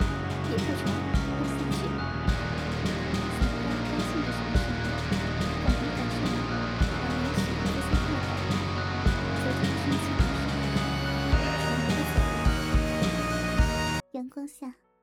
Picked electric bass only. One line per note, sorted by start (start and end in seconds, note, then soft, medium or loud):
0.00 1.10 F#1 medium
1.14 1.95 C#2 medium
1.99 2.12 F1 medium
2.13 2.26 D#1 medium
2.27 3.37 D#1 medium
3.41 4.50 A#1 loud
4.55 5.64 D#1 medium
5.67 6.77 A#1 loud
6.80 7.90 D#1 medium
7.93 9.02 F#1 loud
9.06 10.15 F#1 loud
10.18 11.28 C#2 loud
11.32 12.42 D#2 loud
12.45 12.98 D#2 loud
13.03 13.55 A#1 loud
13.58 14.00 D#2 loud